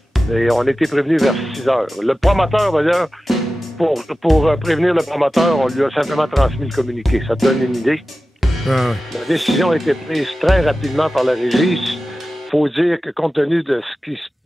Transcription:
0.15 kick medium
0.15 closed hi-hat medium
0.50 closed hi-hat medium
0.84 closed hi-hat medium
1.19 snare loud
1.19 closed hi-hat medium
1.54 closed hi-hat medium
1.89 closed hi-hat medium
2.23 kick loud
2.23 closed hi-hat medium
2.59 closed hi-hat medium
2.93 closed hi-hat medium
3.27 snare loud
3.27 closed hi-hat medium
3.62 closed hi-hat soft
3.96 closed hi-hat medium
4.30 kick medium
4.30 closed hi-hat medium
4.65 closed hi-hat soft
4.99 closed hi-hat medium
5.34 snare loud
5.34 closed hi-hat medium
5.69 closed hi-hat soft
6.03 snare soft
6.03 closed hi-hat medium
6.36 kick loud
6.36 closed hi-hat medium
6.71 closed hi-hat medium
7.06 kick medium
7.06 closed hi-hat medium
7.40 snare loud
7.40 closed hi-hat medium
7.74 closed hi-hat medium
8.08 closed hi-hat medium
8.43 kick loud
8.43 crash loud
8.77 ride medium
9.12 ride medium
9.46 snare loud
9.46 ride medium
9.80 ride medium
10.15 ride medium
10.48 kick loud
10.48 ride medium
10.84 ride medium
11.18 ride medium
11.51 snare loud
11.51 ride medium
11.86 ride medium
12.20 ride medium

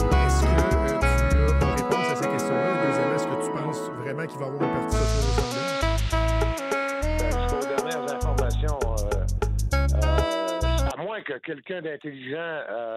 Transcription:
0.00 0.10 E3 medium
0.00 0.13 G3 medium
0.00 0.11 G#3 medium
0.00 0.12 B3 medium
0.00 0.13 D#4 medium
0.00 0.13 F#4 medium
0.00 0.13 G#4 medium
0.00 2.48 G#4 medium
0.00 2.47 B5 medium
0.00 4.87 E6 medium
0.10 0.62 C#2 loud
0.10 0.38 E3 medium
0.10 0.38 G#3 medium
0.10 0.39 B3 medium
0.10 0.39 C#4 medium
0.10 0.23 E4 medium
0.10 0.40 F#4 loud
0.10 0.39 G#4 medium
0.10 0.23 B4 loud
0.10 4.87 C#5 medium
0.10 kick loud
0.10 low conga medium
0.10 shaker medium
0.29 shaker medium
0.40 1.49 E3 medium
0.40 1.49 G#3 medium
0.40 0.53 A3 medium
0.40 1.49 B3 medium
0.40 1.50 C#4 medium
0.40 0.98 E4 loud
0.40 0.53 F#4 medium
0.40 1.50 G#4 medium
0.40 low bongo medium
0.40 shaker medium
0.58 cross-stick loud
0.58 low bongo medium
0.58 shaker medium
0.71 kick loud
0.71 high bongo medium
0.71 shaker medium
0.88 shaker medium
1.01 1.27 B1 medium
1.01 1.13 B3 medium
1.01 1.64 C#4 loud
1.01 1.13 G#4 medium
1.01 shaker medium
1.18 high bongo soft
1.18 shaker loud
1.31 1.71 C#2 loud
1.31 kick medium
1.31 low conga medium
1.31 shaker medium
1.48 low bongo medium
1.48 shaker medium
1.61 1.92 B3 medium
1.61 1.73 E4 medium
1.61 1.73 C#5 medium
1.61 kick medium
1.61 cross-stick loud
1.61 low conga medium
1.61 shaker medium
1.78 low bongo medium
1.78 shaker medium
1.91 2.20 B3 loud
1.91 2.12 E4 medium
1.91 2.12 B4 medium
1.91 cross-stick medium
1.91 high bongo medium
1.91 shaker medium
2.08 shaker medium
2.20 2.48 E3 medium
2.20 2.48 G#3 medium
2.20 2.48 B3 medium
2.20 2.49 C#4 medium
2.20 3.98 C#4 loud
2.20 2.49 G#4 medium
2.20 shaker medium
2.38 high bongo medium
2.38 shaker loud
2.50 2.78 E3 medium
2.50 2.78 A3 medium
2.50 2.79 B3 medium
2.50 2.79 C#4 medium
2.50 2.79 F#4 medium
2.50 4.89 A4 medium
2.50 4.89 B5 medium
2.80 3.89 E3 medium
2.80 3.89 A3 medium
2.80 3.89 B3 medium
2.80 3.90 C#4 medium
2.80 3.90 D#4 medium
4.60 4.88 E3 medium
4.60 4.88 A3 medium
4.60 4.88 B3 medium
4.60 4.89 C#4 medium
4.60 4.89 A4 medium
4.91 5.42 A1 loud
4.91 5.24 A3 loud
4.91 downlifter medium
4.91 shaker medium
5.09 shaker medium
5.22 5.54 B3 medium
5.22 shaker medium
5.38 cross-stick loud
5.38 shaker medium
5.51 5.82 C#4 loud
5.51 shaker medium
5.68 shaker medium
5.81 6.07 G#1 medium
5.81 5.96 E4 loud
5.81 shaker medium
5.98 shaker loud
6.11 6.51 A1 loud
6.11 6.60 E4 loud
6.11 shaker medium
6.28 shaker medium
6.41 cross-stick loud
6.41 shaker medium
6.58 6.72 C#4 medium
6.58 shaker medium
6.72 7.04 C#4 loud
6.72 cross-stick medium
6.72 shaker medium
6.88 shaker soft
7.01 7.52 E1 loud
7.01 7.34 D#4 loud
7.01 shaker soft
7.19 shaker medium
7.31 7.64 B3 loud
7.31 shaker medium
7.49 shaker medium
7.62 7.80 C#4 medium
7.62 shaker medium
7.78 8.69 B3 medium
7.78 cross-stick loud
7.78 shaker medium
7.91 shaker medium
8.08 shaker medium
8.21 8.72 G#1 medium
8.21 shaker medium
8.38 cross-stick loud
8.38 shaker loud
8.50 shaker medium
8.68 shaker medium
8.81 9.07 E1 medium
8.81 cross-stick medium
8.81 shaker medium
8.98 shaker medium
9.11 9.37 F#1 medium
9.11 cross-stick medium
9.11 shaker medium
9.28 shaker soft
9.41 9.67 G#1 loud
9.41 cross-stick loud
9.41 shaker soft
9.59 shaker medium
9.71 10.22 C#2 loud
9.71 9.86 C#4 loud
9.71 shaker medium
9.89 shaker medium
10.02 10.58 E4 loud
10.02 shaker medium
10.18 cross-stick loud
10.18 shaker medium
10.31 shaker medium
10.48 shaker medium
10.61 10.87 B1 medium
10.61 10.80 E4 loud
10.61 shaker medium
10.78 10.91 C#4 loud
10.78 shaker medium

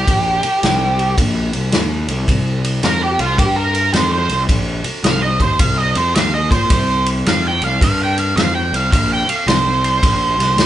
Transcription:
0.00 1.15 G4 loud
0.07 0.40 A#1 loud
0.07 kick loud
0.07 ride medium
0.43 muted picked electric bass stroke soft
0.43 ride medium
0.63 1.14 C2 medium
0.63 snare loud
0.63 ride medium
0.99 ride medium
1.17 1.50 A#1 medium
1.17 kick loud
1.17 ride loud
1.53 1.71 C2 medium
1.53 ride medium
1.72 2.05 D#2 medium
1.72 snare loud
1.72 ride medium
2.08 2.27 C2 medium
2.08 ride medium
2.28 2.79 C2 loud
2.28 kick loud
2.28 ride medium
2.64 ride medium
2.83 3.16 F2 medium
2.83 3.02 A#4 medium
2.83 snare medium
2.83 ride medium
3.02 3.20 G4 medium
3.19 3.37 C2 medium
3.19 3.38 F4 medium
3.19 ride medium
3.38 3.90 G2 medium
3.38 3.57 G4 medium
3.38 kick loud
3.38 ride loud
3.56 3.92 A#4 medium
3.75 ride medium
3.93 4.27 F2 medium
3.93 4.11 C5 medium
3.93 snare medium
3.93 ride medium
4.12 4.42 C5 medium
4.29 4.47 C2 medium
4.29 ride medium
4.49 4.82 A#1 loud
4.49 kick loud
4.49 ride medium
4.84 muted picked electric bass stroke soft
4.84 ride medium
5.04 5.37 C2 medium
5.04 5.22 F5 loud
5.04 snare loud
5.04 ride medium
5.22 5.41 D#5 medium
5.40 5.58 D#2 medium
5.40 5.59 C5 medium
5.40 kick medium
5.40 ride medium
5.59 5.93 C2 medium
5.59 5.78 F5 medium
5.59 kick loud
5.59 ride loud
5.78 5.96 D#5 medium
5.95 6.14 F2 medium
5.95 6.15 C5 medium
5.95 ride medium
6.15 6.49 D#2 medium
6.15 6.33 F5 medium
6.15 snare loud
6.15 ride medium
6.34 6.51 D#5 medium
6.51 6.69 A#2 medium
6.51 6.70 C5 medium
6.51 kick loud
6.51 ride medium
6.70 7.22 C2 medium
6.70 7.06 C5 loud
6.70 kick loud
6.70 ride medium
7.06 ride medium
7.26 7.59 F2 medium
7.26 7.47 F5 loud
7.26 snare medium
7.26 ride medium
7.47 7.64 G5 medium
7.61 7.80 C2 medium
7.61 7.81 F5 medium
7.61 ride medium
7.81 8.33 G2 medium
7.81 8.01 F5 medium
7.81 kick loud
7.81 ride loud
8.03 8.19 G5 medium
8.18 8.35 F5 medium
8.18 ride medium
8.36 8.70 F2 medium
8.36 8.55 F5 loud
8.36 snare loud
8.36 ride medium
8.55 8.76 G5 medium
8.72 8.90 C2 medium
8.72 8.90 F5 medium
8.72 ride medium
8.92 9.25 A#1 medium
8.92 9.12 F5 loud
8.92 kick loud
8.92 ride medium
9.12 9.29 G5 medium
9.27 9.47 F5 medium
9.27 muted picked electric bass stroke soft
9.27 ride medium
9.47 9.98 C2 medium
9.47 10.66 C5 medium
9.47 snare loud
9.47 ride medium
9.84 ride medium
10.03 10.36 A#1 medium
10.03 kick loud
10.03 ride loud
10.37 10.55 C2 medium
10.37 ride medium
10.41 snare soft
10.56 10.66 D#2 medium
10.56 snare loud
10.56 ride medium

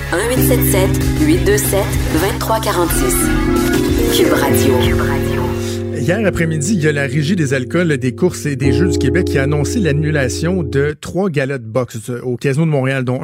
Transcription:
0.36 4.47 C2 soft
0.36 4.47 C3 soft
0.36 2.91 C4 soft
0.36 2.91 D#4 soft
0.36 2.92 G4 medium
2.96 3.20 C4 soft
2.96 3.20 F4 soft
3.21 3.46 A#3 soft
3.21 3.46 D#4 soft
3.48 3.72 C4 soft
3.48 3.72 F4 medium
3.73 3.98 D4 soft
3.73 3.98 G4 soft
3.99 4.24 F4 soft
3.99 4.23 A#4 soft
4.25 4.50 G4 soft
4.25 4.74 C5 soft
4.50 8.60 G2 soft
4.50 8.60 A#3 soft
4.50 8.61 F4 soft
4.50 8.61 G4 medium
8.63 10.92 F2 medium
8.63 10.92 D4 medium
8.63 10.92 F4 medium
8.63 10.92 G#4 medium

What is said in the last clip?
1877 827 2346. Cube Radio. Cube Radio. Hier après-midi, il y a la Régie des alcools, des courses et des jeux du Québec qui a annoncé l'annulation de trois galas de boxe au Casino de Montréal, dont